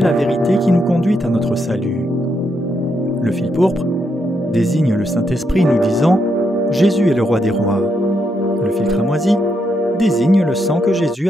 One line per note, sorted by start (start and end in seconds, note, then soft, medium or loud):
0.00 5.56 C3 medium
0.00 5.58 F3 medium
0.00 5.57 A#3 medium
0.00 5.58 C4 medium
0.00 5.58 D#4 medium
0.00 5.58 F4 medium
0.00 11.16 A#4 medium
0.00 11.16 D5 medium
0.05 5.59 G4 medium
0.05 5.59 D5 medium
5.59 11.16 G3 medium
5.59 11.14 A#3 medium
5.59 11.15 D4 medium
5.59 11.16 F4 medium
5.64 11.16 G4 medium
5.64 11.16 D5 medium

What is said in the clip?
la vérité qui nous conduit à notre salut. Le fil pourpre désigne le Saint-Esprit nous disant Jésus est le roi des rois. Le fil cramoisi désigne le sang que Jésus